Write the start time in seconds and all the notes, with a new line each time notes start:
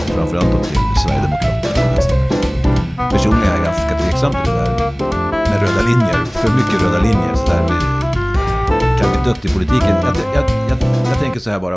0.07 C#2 F3 G#3 B3 D#4, kick, ride
0.41 A#1 F3 G#3 B3 D#4, kick, ride
0.62 muted upright bass stroke, snare
0.74 G#1 B5, kick, hi-hat pedal, ride
0.95 G#5, kick, ride
1.08 G1 G5, kick, ride
1.30 F5, muted upright bass stroke
1.41 A1 E5, kick, hi-hat pedal, ride
1.63 D5, snare, ride
1.75 B1 E3 G3 B3 D4 E5, kick, snare, hi-hat pedal, ride
1.87 G1
1.96 E1 C#5, kick, ride
2.09 C2 C5, kick, ride
2.30 E3 G3 B3 D4, snare
2.42 D2, kick, hi-hat pedal, ride
2.54 C2
2.64 B1 E3 G3 B3 D4, kick, ride
2.76 E2, kick, ride
2.88 C2
2.98 B1 B3
3.10 C2 G3 B3 C4 D4 E4, kick, ride
3.31 D4, muted upright bass stroke, kick, crash
3.43 E2 G3 B3 C4 D4 E4, hi-hat pedal
3.65 E4, ride
3.77 D2, kick, hi-hat pedal, ride
3.99 snare, ride
4.11 C2 C4, kick, ride
4.22 A#1
4.32 G1 C#4, ride
4.44 A#1 A#3, kick, hi-hat pedal, ride
4.65 ride
4.78 C#2 A#3, kick, ride
4.99 F3 A3 C4 D4 G4, ride
5.11 F2 D4, kick, ride
5.32 E4, muted upright bass stroke
5.45 G2, kick, hi-hat pedal, ride
5.66 F4, snare, ride
5.78 A2, hi-hat pedal
6.00 E4, ride
6.12 A#2 D4, kick, ride
6.24 snare
6.33 E4, muted upright bass stroke, snare
6.46 G#2 D4, kick, hi-hat pedal, ride
6.58 snare
6.67 snare, ride
6.79 G2 F3 G#3 C4 D4 G4, kick, hi-hat pedal, ride
7.00 A#3, muted upright bass stroke, kick
7.12 A2 G3 A3 B3 C4 E4, kick, ride
7.34 C4, muted upright bass stroke, kick
7.46 E2 G3 A3 B3 C4 E4, kick, hi-hat pedal, ride
7.68 D4, ride
7.80 C2, kick, hi-hat pedal, ride
8.01 E4, ride
8.13 G1 F4, kick, ride
8.34 G4, kick, crash
8.47 A1, hi-hat pedal
8.67 F3 A3 B3 D4 E4 A4, muted upright bass stroke, kick, ride
8.80 B1 A4, ride
9.02 G3 B3 C4 D4 G4, snare
9.13 C2, kick, ride
9.35 muted upright bass stroke, ride
9.47 D2, kick, snare, hi-hat pedal, ride
9.68 D4, kick
9.81 F2 G3 B3 C4 D4 E4, kick, hi-hat pedal, ride
10.01 D4, ride
10.14 G2 C4, kick, snare, ride
10.35 muted upright bass stroke, kick
10.47 A2, kick, hi-hat pedal, ride
10.69 kick, ride
10.80 B2 G3 B3 C4 D4 E4, kick, ride
10.92 snare
11.04 B3, snare
11.14 E2 C4, kick, ride